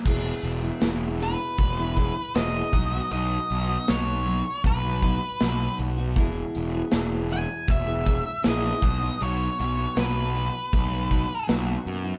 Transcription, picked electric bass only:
X:1
M:4/4
L:1/8
Q:1/4=79
K:E
V:1 name="Picked electric bass" clef=bass
E,,, E,,, E,,,2 E,,,2 E,,, B,,, | B,,, B,,, B,,,2 B,,,2 B,,, B,,, | E,,, E,,, E,,,2 E,,,2 ^A,,, B,,, | B,,, B,,, B,,,2 B,,,2 B,,, F,, |]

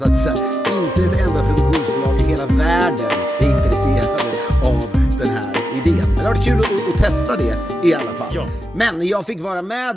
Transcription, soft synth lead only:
X:1
M:4/4
L:1/16
Q:"Swing 16ths" 1/4=98
K:Cdor
V:1 name="Soft synth lead"
e2 d2 c4 B4 G3 z | B3 d3 e2 d6 z2 | z12 z2 d2- | d6 B2 A6 z2 |]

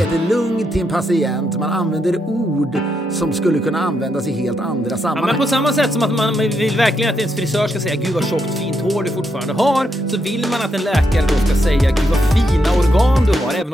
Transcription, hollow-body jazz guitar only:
X:1
M:4/4
L:1/8
Q:1/4=176
K:Edor
V:1 name="Hollow-body jazz guitar"
[G,DEFA]8- | [G,DEFA]8 | [G,B,CA]8- | [G,B,CA]6- [G,B,CA] [D,B,CA]- |
[D,B,CA]8- | [D,B,CA]6- [D,B,CA] z | [G,B,EA]8- | [G,B,EA]8 |
[G,DFA]6- [G,DFA] [G,DFA] | [G,DFA]4- [G,DFA] [G,DFA]3 |]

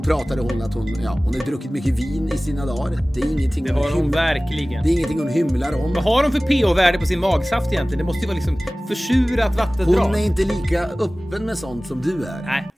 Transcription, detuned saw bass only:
X:1
M:4/4
L:1/16
Q:"Swing 16ths" 1/4=132
K:Gdor
V:1 name="Detuned saw bass" clef=bass
G,,, z G,,,4- G,,, B,,,4 D,,, z4 | z2 G,,,4- G,,, B,,,3 F,,,4 D,, z | B,,, z B,,,4- B,,, D,,4 F,,, z4 | z2 B,,,4- B,,, D,,3 F,,,4 B,,, z |
B,,, z B,,,4- B,,, D,,4 F,,, z4 | z2 B,,,4- B,,, D,,3 F,,,4 B,,, z | z16 |]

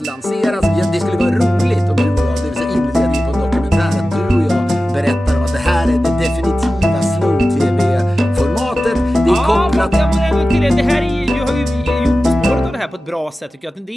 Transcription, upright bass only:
X:1
M:4/4
L:1/8
Q:1/4=155
K:C
V:1 name="Upright bass" clef=bass
z3 G,,3 G,,2- | G,,3 D,,2 D,, C,,2- | C,,3 G,,3 G,,2- | G,,3 D,,2 D,, C,,2- |
C,,3 G,,3 G,,2- | G,,3 D,,2 D,, C,,2- | C,,3 C,,3 G,,,2- | G,,,3 D,,2 D,, C,,2 |
C,, z6 z |]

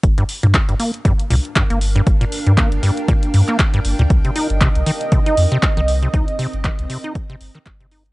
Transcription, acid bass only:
X:1
M:4/4
L:1/16
Q:"Swing 16ths" 1/4=118
K:Gm
V:1 name="Acid bass" clef=bass
z G,, z B,, z G,, B, z G,, z B,, z G,, B, z G,, | z B,, z G,, B, z G,, z B,, z G,, B, z G,, z B,, | z C, E z C, z E, z C, E z C, z E, z C, | E z C, z E, z C, E z C, z E, z C, E z |]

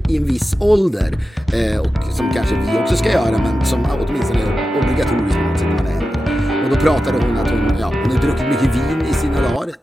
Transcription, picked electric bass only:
X:1
M:4/4
L:1/8
Q:1/4=126
K:G
V:1 name="Picked electric bass" clef=bass
_E,,, z E,,, z C,,, z D,,, C,,, | C,,, z C,,, z A,,, z C,,2 | E,,, z E,,, z D,,, z E,,2 | G,,, z G,,, z E,,, z E,,,2 |
_E,,, z E,,, z C,,, z D,,, C,,, |]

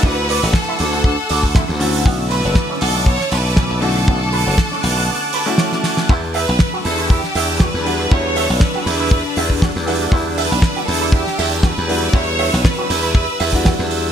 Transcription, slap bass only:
X:1
M:4/4
L:1/16
Q:"Swing 16ths" 1/4=119
K:Edor
V:1 name="Slap bass" clef=bass
D,,3 A,,, z2 D,,3 z D,,3 D,,3 | B,,,3 F,,, z2 B,,,3 z B,,,3 B,,,3 | B,,,3 F,,, z2 B,,,2 z8 | E,,3 B,,, z2 E,,3 z E,,3 E,,3 |
E,,3 B,,, z2 E,,3 z E,,3 E,,3 | E,,3 B,,, z2 E,,3 z E,,3 E,,3 | E,,3 B,,, z2 E,,3 z E,,3 E,,3 |]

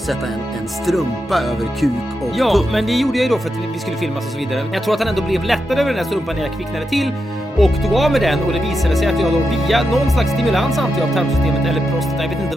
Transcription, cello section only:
X:1
M:4/4
L:1/8
Q:1/4=96
K:C#m
V:1 name="Cello section" clef=bass
C,,2 C,,2 C,,2 C,,2 | A,,2 A,,2 A,,2 A,,2 | E,,2 E,,2 G,,2 G,,2 | C,8- |
C,8 |]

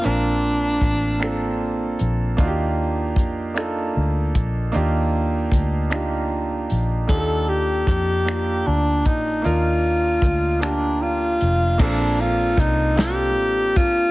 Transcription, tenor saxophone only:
X:1
M:6/8
L:1/8
Q:3/8=51
K:Eblyd
V:1 name="Tenor saxophone"
D4 z2 | z6 | z6 | A G G2 D E |
F3 D F2 | D F E G2 F |]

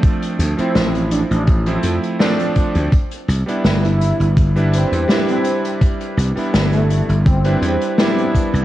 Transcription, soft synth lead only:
X:1
M:4/4
L:1/16
Q:"Swing 16ths" 1/4=83
K:C
V:1 name="Soft synth lead"
z3 C2 z D D z8 | z4 z E2 z3 C2 z C2 z | z4 z A,2 z C6 z2 |]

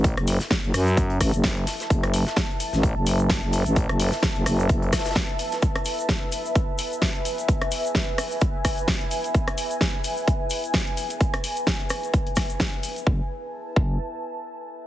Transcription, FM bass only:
X:1
M:4/4
L:1/16
Q:"Swing 16ths" 1/4=129
K:F#m
V:1 name="FM bass" clef=bass
A,,, F,,,2 z2 F,,, F,,4 A,,, F,,,3 z2 | F,,,3 z4 A,,,2 F,,,4 F,,,2 A,,,- | A,,, F,,,2 z2 F,,, F,,,2 F,,,2 z6 | z16 |
z16 | z16 | z16 | F,,, z4 z F,,,2 z8 |]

